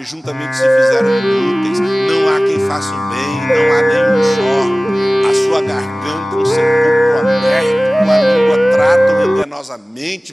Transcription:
0.24 3.32 C3 soft
0.60 0.94 C5 medium
0.93 1.21 A#4 medium
1.00 1.78 G3 soft
1.22 1.42 G4 medium
1.40 1.57 F4 medium
1.56 1.73 D#4 medium
1.72 1.88 F4 medium
1.78 4.08 G3 soft
1.86 2.66 G4 medium
2.55 5.65 G2 medium
3.32 6.44 C3 medium
3.49 3.55 C5 medium
3.54 3.96 A#4 medium
3.94 4.17 C5 medium
4.08 4.87 G3 soft
4.15 4.36 A#4 medium
4.36 4.64 G4 medium
4.36 4.41 A#4 medium
4.62 4.86 F4 medium
4.85 7.22 G3 soft
4.85 4.90 A#4 medium
4.89 5.77 G4 medium
5.65 8.76 G2 medium
6.33 6.54 G4 medium
6.45 9.42 C3 soft
6.53 7.26 A#4 medium
7.22 7.99 G3 soft
7.22 7.40 C5 medium
7.41 7.63 C5 medium
7.61 7.80 A#4 medium
7.78 7.94 C5 medium
7.93 8.06 D#5 medium
7.99 9.42 G3 medium
8.06 8.23 D#5 medium
8.22 8.38 C5 medium
8.36 8.54 A#4 medium
8.53 8.72 B4 medium
8.72 9.26 C5 medium
8.76 9.42 G2 medium
9.25 9.42 G4 medium

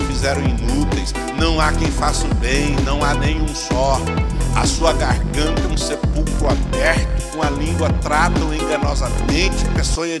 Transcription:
0.00 6.04 E4 medium
0.00 0.20 A4 medium
0.00 6.03 B4 medium
0.00 6.03 G5 medium
0.12 0.20 E1 medium
0.12 closed hi-hat medium
0.22 0.56 E2 medium
0.22 open hi-hat medium
0.35 cross-stick medium
0.35 closed hi-hat medium
0.45 kick loud
0.58 0.90 F1 loud
0.58 closed hi-hat medium
0.69 cross-stick medium
0.69 open hi-hat loud
0.81 closed hi-hat medium
0.92 kick loud
0.92 snare loud
1.05 closed hi-hat soft
1.15 1.25 B3 medium
1.15 1.25 E4 medium
1.15 1.23 G4 medium
1.15 1.25 G4 medium
1.15 1.25 B4 loud
1.15 open hi-hat medium
1.28 1.35 G4 medium
1.28 closed hi-hat medium
1.38 1.83 E1 medium
1.38 kick loud
1.62 open hi-hat loud
1.74 closed hi-hat medium
1.85 2.30 E1 loud
1.85 kick loud
1.85 snare loud
1.98 2.06 B3 medium
1.98 2.06 E4 medium
1.98 2.06 G4 medium
1.98 2.06 B4 loud
1.98 closed hi-hat medium
2.08 open hi-hat loud
2.21 cross-stick medium
2.21 closed hi-hat medium
2.31 2.65 E1 medium
2.31 kick loud
2.44 closed hi-hat soft
2.54 cross-stick medium
2.54 snare soft
2.54 open hi-hat loud
2.67 2.99 E1 loud
2.67 closed hi-hat medium
2.78 kick loud
2.78 snare loud
2.91 closed hi-hat soft
3.01 3.46 E1 medium
3.01 3.16 B3 medium
3.01 3.16 E4 medium
3.01 3.16 G4 medium
3.01 3.09 B4 medium
3.01 3.16 B4 medium
3.01 open hi-hat medium
3.14 3.21 B4 medium
3.14 closed hi-hat medium
3.24 kick loud
3.48 open hi-hat loud
3.60 closed hi-hat medium
3.71 3.82 E1 medium
3.71 kick loud
3.71 snare loud
3.84 3.92 E1 loud
3.84 closed hi-hat soft
3.94 4.28 E2 medium
3.94 open hi-hat loud
4.07 4.14 A4 medium
4.07 cross-stick medium
4.07 closed hi-hat medium
4.17 4.25 A4 medium
4.17 kick loud
4.30 4.62 F1 loud
4.30 closed hi-hat soft
4.41 cross-stick medium
4.41 open hi-hat loud
4.53 closed hi-hat medium
4.64 4.75 E1 medium
4.64 kick loud
4.64 snare loud
4.77 4.98 E1 medium
4.77 closed hi-hat soft
4.87 4.97 B3 medium
4.87 4.97 E4 medium
4.87 4.97 G4 medium
4.87 5.08 B4 medium
4.87 4.97 B4 loud
4.87 snare soft
4.87 open hi-hat medium
5.00 5.21 G1 medium
5.00 closed hi-hat medium
5.10 kick loud
5.23 5.32 G1 medium
5.34 5.79 E1 medium
5.34 open hi-hat loud
5.46 5.53 D5 medium
5.46 closed hi-hat medium
5.57 5.65 D5 medium
5.57 kick loud
5.57 snare loud
5.70 closed hi-hat soft
5.80 5.90 B3 medium
5.80 5.90 E4 medium
5.80 5.90 G4 medium
5.80 5.90 D5 loud
5.80 open hi-hat loud
5.93 cross-stick medium
5.93 closed hi-hat medium
6.03 6.37 F1 medium
6.03 9.95 F4 medium
6.03 kick loud
6.16 closed hi-hat soft
6.27 cross-stick medium
6.27 snare soft
6.27 open hi-hat loud
6.39 6.72 F1 medium
6.39 9.95 C5 medium
6.39 closed hi-hat medium
6.47 9.95 G#5 medium
6.47 kick loud
6.47 snare loud
6.63 closed hi-hat soft
6.73 7.18 F1 medium
6.73 6.88 C4 medium
6.73 6.88 F4 medium
6.73 6.88 G#4 medium
6.73 6.81 C5 medium
6.73 6.88 C5 medium
6.73 open hi-hat medium
6.86 6.93 C5 medium
6.86 closed hi-hat medium
6.96 kick loud
7.20 open hi-hat loud
7.32 closed hi-hat medium
7.43 7.54 F1 loud
7.43 7.64 B4 medium
7.43 kick loud
7.43 snare loud
7.56 7.65 F1 loud
7.56 closed hi-hat soft
7.66 8.00 F2 loud
7.66 open hi-hat loud
7.79 cross-stick medium
7.79 closed hi-hat medium
7.89 kick loud
8.02 8.34 G1 loud
8.02 closed hi-hat medium
8.13 cross-stick medium
8.13 open hi-hat loud
8.25 closed hi-hat medium
8.36 kick loud
8.36 snare loud
8.49 closed hi-hat soft
8.59 8.69 C4 medium
8.59 8.69 F4 medium
8.59 8.67 G#4 medium
8.59 8.69 G#4 medium
8.59 8.69 C5 loud
8.59 open hi-hat medium
8.72 8.79 G#4 medium
8.72 closed hi-hat medium
8.82 9.27 F1 medium
8.82 kick loud
9.06 open hi-hat loud
9.18 closed hi-hat medium
9.29 9.74 F1 medium
9.29 kick loud
9.29 snare loud
9.42 9.50 C4 medium
9.42 9.50 F4 medium
9.42 9.50 G#4 medium
9.42 9.50 C5 loud
9.42 closed hi-hat soft
9.52 open hi-hat medium
9.65 cross-stick medium
9.65 closed hi-hat medium
9.76 9.95 F1 medium
9.76 kick loud
9.88 closed hi-hat soft

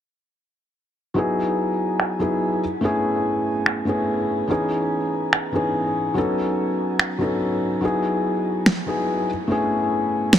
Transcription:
1.14 2.17 F#3 medium
1.14 2.17 B3 medium
1.14 2.18 D#4 medium
1.14 2.18 E4 medium
1.14 2.19 G#4 medium
2.00 finger snap medium
2.19 2.60 F#3 medium
2.19 2.61 B3 medium
2.19 2.61 D#4 medium
2.19 2.61 E4 medium
2.19 2.61 G#4 medium
2.81 3.84 A3 medium
2.81 3.84 B3 medium
2.81 3.85 C#4 medium
2.81 3.85 E4 medium
2.85 3.86 G#4 medium
3.66 finger snap medium
3.85 4.46 A3 medium
3.85 4.47 B3 medium
3.85 4.47 C#4 medium
3.85 4.48 E4 medium
3.89 4.48 G#4 medium
4.47 5.50 E3 medium
4.47 5.51 B3 medium
4.47 5.51 C#4 medium
4.47 5.52 D#4 medium
4.47 5.52 G#4 medium
5.33 finger snap medium
5.52 6.13 E3 medium
5.52 6.13 B3 medium
5.52 6.14 C#4 medium
5.52 6.14 D#4 medium
5.52 6.15 G#4 medium
6.14 7.17 F#3 medium
6.14 7.17 B3 medium
6.14 7.18 C#4 medium
6.14 7.18 D#4 medium
6.14 7.19 A4 medium
7.00 finger snap medium
7.18 7.79 F#3 medium
7.18 7.80 B3 medium
7.18 7.80 C#4 medium
7.18 7.81 D#4 medium
7.18 7.81 A4 medium
7.81 8.84 F#3 medium
7.81 8.84 B3 medium
7.81 8.85 D#4 medium
7.81 8.85 E4 medium
7.85 8.86 G#4 medium
8.66 finger snap medium
8.66 snare loud
8.86 9.27 F#3 medium
8.86 9.27 B3 medium
8.86 9.27 D#4 medium
8.86 9.28 E4 medium
8.86 9.28 G#4 medium
9.48 10.38 A3 medium
9.48 10.38 B3 medium
9.48 10.38 C#4 medium
9.48 10.38 E4 medium
9.52 10.38 G#4 medium
10.33 finger snap medium
10.33 snare loud

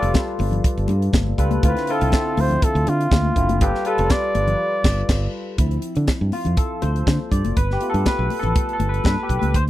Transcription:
0.00 0.12 F1 medium
0.00 1.38 G3 medium
0.00 1.39 F4 medium
0.00 1.39 A4 medium
0.00 1.39 B4 medium
0.00 0.16 D5 loud
0.00 0.76 D5 medium
0.00 closed hi-hat medium
0.14 kick loud
0.14 snare loud
0.14 high conga medium
0.39 0.58 G1 loud
0.39 open hi-hat medium
0.39 muted conga soft
0.51 closed hi-hat soft
0.51 low conga medium
0.64 kick loud
0.64 closed hi-hat medium
0.77 0.86 G1 medium
0.77 closed hi-hat soft
0.88 1.08 G2 medium
0.88 closed hi-hat medium
0.88 muted conga medium
1.02 closed hi-hat soft
1.13 1.32 G1 medium
1.13 kick loud
1.13 snare loud
1.13 high conga medium
1.27 high conga medium
1.38 1.57 C#2 medium
1.38 1.60 G3 medium
1.38 1.60 F4 medium
1.38 1.60 A4 medium
1.38 1.60 B4 medium
1.38 kick medium
1.38 closed hi-hat medium
1.51 closed hi-hat soft
1.51 high conga medium
1.63 1.73 D2 loud
1.63 1.85 D3 medium
1.63 1.85 C4 medium
1.63 1.85 E4 medium
1.63 1.85 F4 medium
1.63 1.93 B4 loud
1.63 kick loud
1.63 closed hi-hat medium
1.77 snare soft
1.77 closed hi-hat soft
1.87 2.74 D3 medium
1.87 2.74 C4 medium
1.87 2.74 E4 medium
1.87 2.74 F4 medium
1.87 closed hi-hat medium
1.91 2.42 A4 loud
2.01 2.10 C2 loud
2.01 closed hi-hat medium
2.12 kick loud
2.12 snare loud
2.12 high conga medium
2.37 2.56 D2 medium
2.37 2.65 C5 loud
2.37 open hi-hat medium
2.37 muted conga soft
2.50 closed hi-hat soft
2.50 low conga medium
2.62 2.91 A4 loud
2.62 kick loud
2.62 closed hi-hat medium
2.62 muted conga soft
2.75 2.84 D2 medium
2.75 closed hi-hat soft
2.87 3.06 D3 loud
2.87 3.61 F4 medium
2.87 closed hi-hat medium
2.87 muted conga medium
3.01 closed hi-hat soft
3.11 3.30 D2 loud
3.11 kick loud
3.11 snare loud
3.11 high conga medium
3.25 high conga medium
3.36 3.62 F#1 medium
3.36 3.58 D3 medium
3.36 3.58 C4 medium
3.36 3.58 E4 medium
3.36 3.58 F4 medium
3.36 kick medium
3.36 closed hi-hat medium
3.49 closed hi-hat medium
3.49 high conga medium
3.60 3.71 G1 loud
3.60 3.82 G3 medium
3.60 3.82 F4 medium
3.60 3.89 G4 medium
3.60 3.83 A4 medium
3.60 3.83 B4 medium
3.60 kick loud
3.60 closed hi-hat medium
3.75 snare soft
3.85 4.60 G3 medium
3.85 4.60 F4 medium
3.85 4.60 A4 medium
3.85 4.13 A4 loud
3.85 4.61 B4 medium
3.85 closed hi-hat medium
3.98 4.08 F1 loud
3.98 closed hi-hat medium
4.10 5.34 D5 loud
4.10 kick loud
4.10 snare loud
4.10 high conga medium
4.35 4.54 G1 medium
4.35 closed hi-hat medium
4.35 muted conga soft
4.47 closed hi-hat medium
4.47 low conga medium
4.84 5.02 G1 loud
4.84 kick loud
4.84 snare loud
4.84 crash medium
5.09 5.26 G1 loud
5.09 kick loud
5.09 snare loud
5.09 crash medium
5.58 5.77 D2 medium
5.58 5.92 F3 medium
5.58 5.92 C4 soft
5.58 5.93 E4 medium
5.58 kick loud
5.58 closed hi-hat medium
5.71 closed hi-hat soft
5.82 closed hi-hat medium
5.95 6.05 D3 medium
5.95 closed hi-hat medium
6.07 kick medium
6.07 snare loud
6.07 high conga medium
6.21 6.30 G2 medium
6.32 6.56 F4 medium
6.32 open hi-hat medium
6.32 muted conga soft
6.45 6.55 F2 medium
6.45 closed hi-hat soft
6.45 low conga medium
6.57 6.81 A4 medium
6.57 kick loud
6.57 closed hi-hat medium
6.82 7.02 D2 medium
6.82 7.33 C5 medium
6.82 closed hi-hat medium
6.82 muted conga medium
6.96 closed hi-hat soft
7.07 7.17 D3 loud
7.07 kick loud
7.07 snare loud
7.07 high conga medium
7.31 7.42 G2 medium
7.31 7.57 D5 medium
7.31 kick medium
7.31 closed hi-hat medium
7.45 7.54 F#1 medium
7.45 closed hi-hat soft
7.45 high conga medium
7.57 7.76 G1 medium
7.57 7.74 B4 loud
7.57 kick loud
7.57 closed hi-hat medium
7.71 7.90 G4 medium
7.71 snare soft
7.80 8.51 A3 medium
7.80 8.51 B3 medium
7.80 8.52 F4 medium
7.80 closed hi-hat medium
7.90 8.07 A4 loud
7.94 8.03 G2 medium
7.94 closed hi-hat medium
8.06 8.40 B4 loud
8.06 kick loud
8.06 snare loud
8.06 high conga medium
8.19 8.28 B1 medium
8.30 open hi-hat medium
8.30 muted conga soft
8.39 8.52 A1 medium
8.39 8.72 A4 medium
8.39 low conga medium
8.44 closed hi-hat soft
8.56 kick loud
8.56 closed hi-hat medium
8.56 muted conga soft
8.69 closed hi-hat soft
8.73 8.90 A4 medium
8.79 8.99 G1 medium
8.79 closed hi-hat medium
8.79 muted conga medium
8.89 9.04 B4 medium
8.94 closed hi-hat soft
9.04 9.15 G2 loud
9.04 9.21 B4 medium
9.04 kick loud
9.04 snare loud
9.04 high conga medium
9.23 9.39 G4 medium
9.29 9.39 B1 medium
9.29 kick medium
9.29 closed hi-hat medium
9.39 9.51 C#2 medium
9.39 9.55 B4 medium
9.39 closed hi-hat medium
9.39 high conga medium
9.54 9.70 D2 medium
9.54 9.63 C5 loud
9.54 kick loud
9.54 closed hi-hat medium

